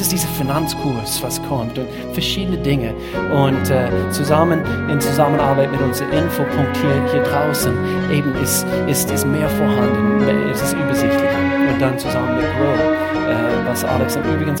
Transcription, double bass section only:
0.00 1.53 E1 soft
1.58 2.92 B1 soft
3.14 3.22 F#1 medium
3.52 3.60 F#1 medium
3.90 3.98 F#1 medium
4.28 4.36 F#1 medium
4.65 4.73 F#1 medium
5.01 5.09 F#1 medium
5.39 5.47 F#1 medium
5.76 5.84 F#1 medium
6.13 6.21 F#1 medium
6.50 6.58 F#1 medium
6.87 6.95 F#1 medium
7.24 7.32 F#1 medium
7.61 7.69 F#1 medium
7.98 8.06 F#1 medium
8.35 8.43 F#1 medium
8.72 8.80 F#1 medium
9.07 9.15 F#1 medium
9.45 9.53 F#1 medium
9.81 9.89 F#1 medium
10.20 10.28 F#1 medium
10.60 10.68 F#1 medium
10.97 11.05 F#1 medium
11.33 11.41 F#1 medium
11.69 11.77 F#1 medium
12.06 12.14 F#1 medium
12.41 12.49 F#1 medium
12.78 12.86 F#1 medium
13.15 13.23 F#1 medium
13.52 13.60 F#1 medium
13.89 13.97 F#1 medium
14.25 14.33 F#1 medium

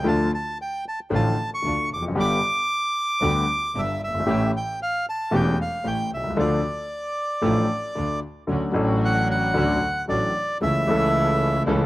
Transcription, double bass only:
0.06 0.28 D2 medium
1.11 1.33 A1 medium
1.65 1.86 D2 soft
1.90 2.16 F1 soft
2.16 2.39 G1 medium
3.21 3.44 D2 medium
3.75 3.97 G1 soft
4.01 4.27 G1 soft
4.28 4.50 A1 medium
5.33 5.55 E1 medium
5.85 6.07 A1 soft
6.12 6.37 C2 medium
6.37 6.60 D2 medium
7.44 7.66 A1 medium
7.97 8.19 D2 soft
8.49 8.72 D2 medium
8.76 9.51 A1 medium
9.56 9.78 D2 medium
10.09 10.31 A1 medium
10.61 10.83 C#2 medium
10.87 11.62 C#2 medium
11.66 11.86 C#2 medium

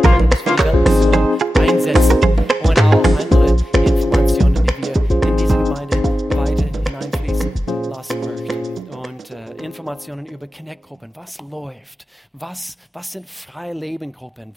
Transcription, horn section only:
0.04 0.16 C#3 medium
0.04 0.16 F3 medium
0.04 0.16 A#3 medium
0.04 0.16 F4 loud
0.47 0.54 C#3 medium
0.47 0.54 F3 medium
0.47 0.54 A#3 medium
0.47 0.54 F4 medium

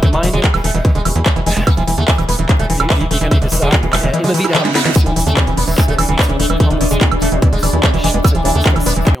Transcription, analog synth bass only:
0.13 0.20 E1 medium
0.23 0.30 E1 loud
0.33 0.40 E1 medium
0.54 0.61 E1 medium
0.64 0.71 E1 loud
0.75 0.82 E1 medium
0.95 1.02 E1 medium
1.05 1.12 E1 loud
1.16 1.23 E2 loud
1.36 1.43 F1 medium
1.46 1.53 F1 loud
1.57 1.64 F1 medium
1.77 1.84 E1 medium
1.88 1.95 E1 loud
1.98 2.05 E2 medium
2.18 2.25 E1 medium
2.29 2.36 E1 loud
2.39 2.46 E1 medium
2.59 2.66 E1 medium
2.70 2.77 E1 loud
2.80 2.87 E1 medium
3.01 3.08 E1 medium
3.11 3.18 E1 loud
3.21 3.28 E1 medium
3.42 3.49 E1 medium
3.52 3.59 E1 medium
3.62 3.69 E1 loud
3.83 3.90 E1 medium
3.93 4.00 E1 loud
4.03 4.10 E1 medium
5.06 5.13 E1 medium
5.16 5.23 E1 medium
5.27 5.34 E2 loud
5.47 5.54 E1 medium
5.57 5.64 E1 loud
5.68 5.75 E1 medium
5.88 5.95 E1 medium
5.98 6.06 E1 loud
6.09 6.16 E1 loud
6.29 6.36 E1 medium
6.40 6.47 E1 loud
6.50 6.57 E1 loud
6.70 6.77 E1 medium
6.81 6.88 E1 medium
6.91 6.98 E1 medium
7.11 7.19 E1 medium
7.22 7.29 E1 loud
7.32 7.39 E1 medium
7.53 7.60 E1 medium
7.63 7.70 E1 loud
7.73 7.80 E2 loud
7.94 8.01 F1 medium
8.04 8.11 F1 loud
8.14 8.21 F1 medium
8.35 8.42 E1 medium
8.45 8.52 E1 loud
8.55 8.62 E2 medium
8.76 8.83 E1 medium
8.86 8.93 E1 loud
8.96 9.03 E1 medium

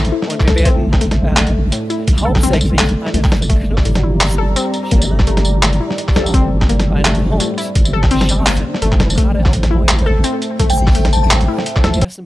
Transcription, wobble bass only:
0.00 0.11 A1 loud
0.48 0.64 C2 medium
0.66 1.71 A1 loud
2.08 2.95 A1 loud
3.14 3.33 A1 medium
3.32 3.48 G1 medium
3.50 4.55 G1 medium
4.92 5.80 G1 loud
6.16 6.32 A#1 medium
6.34 7.39 G1 loud
7.76 8.63 G1 loud
8.82 9.02 G1 medium
9.00 9.17 F1 medium
9.18 10.23 A1 loud
10.60 11.48 A1 loud
11.84 12.00 C2 medium
12.02 12.05 A1 loud

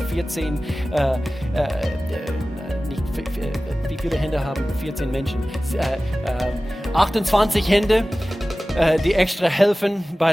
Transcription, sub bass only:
0.00 0.20 A#1 medium
0.41 0.62 G#1 loud
0.69 0.90 C#2 loud
0.98 1.30 C#2 medium
1.42 1.63 B1 medium
1.71 1.80 A#1 medium
1.84 2.16 D#2 loud
2.28 2.49 C#2 medium
2.69 2.90 A#1 medium
2.98 3.19 F#1 loud
3.26 3.59 F#1 medium
3.70 3.91 G#1 loud
3.99 4.09 D#1 loud
4.12 4.44 G#1 loud
4.56 4.77 A#1 medium
4.98 5.19 G#1 loud
5.26 5.47 C#2 loud
5.55 5.87 C#2 loud
5.99 6.20 B1 medium
6.28 6.37 A#1 medium
6.41 6.73 D#1 loud
6.85 7.06 F#1 medium
7.26 7.47 D#1 medium
7.55 7.76 F#1 loud
7.84 8.04 F#1 medium
8.12 8.33 F#2 loud
8.41 8.52 F#1 loud
8.69 8.86 D#1 loud
8.98 9.24 D#1 loud

